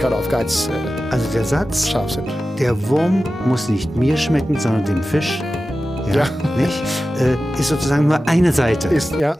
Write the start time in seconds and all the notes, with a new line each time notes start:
Already playing: A#1 C#4
0.00 D#3 D#4 A#4 D#5
0.12 high bongo, high conga
0.27 G3 G4 A#4, high bongo, high conga
0.40 D#2, high bongo, low bongo, high conga, claves
0.55 D#3 C4 D#4 G#4 D#5, high bongo, high conga
0.69 D#3 A#3 D#4 G4 D#5, high bongo, high conga
0.83 G3 D#4 G4 A#4, high conga
0.97 high bongo, high conga, claves
1.11 A#1 D#3 F3 C#4 D#4 D#5, high bongo
1.25 high bongo, high conga
1.40 G3 G4 A#4, high bongo, high conga, claves
1.54 G#1 G3 G4 A#4, high bongo, low bongo, high conga
1.68 D#3 D#4 D#5, high bongo, high conga
1.83 D#3 A#3, high bongo, high conga, claves
1.97 F#3 F#4 G#4, high conga
2.11 F#3 F#4 G#4, high bongo, high conga
2.25 G#2 D#3 C4 D#4 D#5, high bongo, high conga, claves
2.40 high bongo, high conga
2.54 F#3 F#4 G#4, high bongo, high conga
2.68 G#2, high bongo, low bongo, high conga, claves
2.83 D#3 D#4 D#5, high bongo
2.96 D#3 F#3 D#4 D#5, high bongo, high conga
3.08 F#3 G#3 F4 F#4 G#4, high conga
3.24 A#3 F#4, high bongo, high conga, claves
3.39 G#2 D#3 D#4 D#5, high bongo
3.54 high bongo, high conga
3.67 F#3 F#4 G#4, high bongo, high conga, claves
3.82 D#2 F#3 F#4 G#4, high bongo, low bongo, high conga
3.96 D#3 D#4 D#5, high bongo, high conga
4.10 C#3 A#3, high bongo, high conga, claves
4.25 G3 G4 A#4, high conga
4.39 G3 G4 A#4, high bongo, high conga
4.54 G2 D#3 A#3 D#4 G4 D#5, high bongo, high conga, claves
4.68 A#3 F4, high bongo, high conga
4.82 G3 D#4 G4 A#4, high bongo, high conga
4.97 G2, high bongo, low bongo, high conga, claves
5.11 F3 G3 D#4 F4 F5, high bongo, high conga
5.25 F3 A#3 F4 G4 F5, high bongo, high conga
5.40 A#3 F4 A#4 C#5, high bongo, high conga
5.54 high bongo, high conga, claves
5.67 C2 E3 G3 E4 E5, low bongo
5.72 E4
5.82 low bongo, high conga
5.97 G3 G4 A#4, low bongo, high conga, claves
6.11 F2 G3 G4 A#4, low bongo, high conga
6.25 D#3 D#4 D#5, low bongo, high conga
6.39 D#3, high bongo, high conga, claves
6.43 C4
6.53 G#3 G#4 C5, high conga
6.68 G#3 G#4 C5, high bongo, high conga
6.82 G#2 D#3 D#4 D#5, high bongo, high conga, claves
6.97 high bongo, high conga
7.11 G#3 G#4 C5, high bongo, high conga
7.25 A#1 C4 G#4, high bongo, low bongo, high conga, claves
7.40 D3 D4 D5, high bongo
7.54 D3 D4 D5, high bongo, high conga
7.68 F3 F4 G#4, high conga
7.82 high bongo, high conga, claves
7.96 A#2 D3 D4 D5, high bongo
8.11 high bongo, high conga
8.25 F3 F4 G#4, high bongo, high conga, claves
8.39 D#2 F3 F4 G#4, high bongo, low bongo, high conga
8.53 D#3 D#4 D#5, high bongo, high conga
8.68 F3 C#4, high bongo, high conga, claves
8.82 G3 G4 A#4, high conga
8.96 G3 G4 A#4, high bongo, high conga
9.10 D#2 D#3 C#4 D#4 A#4 D#5, high bongo, high conga, claves